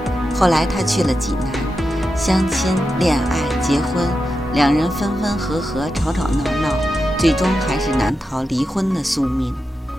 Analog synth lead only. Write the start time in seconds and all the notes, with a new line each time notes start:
Already playing: B3
1.78 E4
2.28 E4
2.52 C#4
2.77 B3
6.46 D#5
6.78 D#5
7.27 C#5
7.44 B4
7.68 G#4